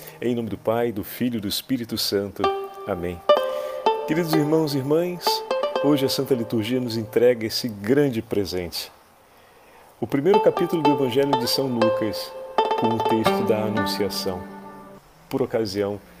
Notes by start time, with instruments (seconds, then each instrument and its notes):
Already playing: koto D#3, shamisen D#4
2.44 shamisen G4
3.29 shamisen D5
3.37 shamisen C5
3.86 shamisen A4
4.33 shamisen G4
5.27 shamisen A4
5.51 shamisen C5
5.63 shamisen D5
5.76 shamisen C5
10.34 shamisen A4
10.57 shamisen G4
10.85 shamisen A4
11.33 shamisen C5
11.82 shamisen C5
12.58 shamisen A4
12.65 shamisen A4
12.71 shamisen A4
12.78 shamisen A4
12.84 shamisen A4
12.91 shamisen A4
13.00 shamisen A4
13.05 shamisen A4
13.10 shamisen A4
13.25 koto G3, shamisen G4
13.77 koto D4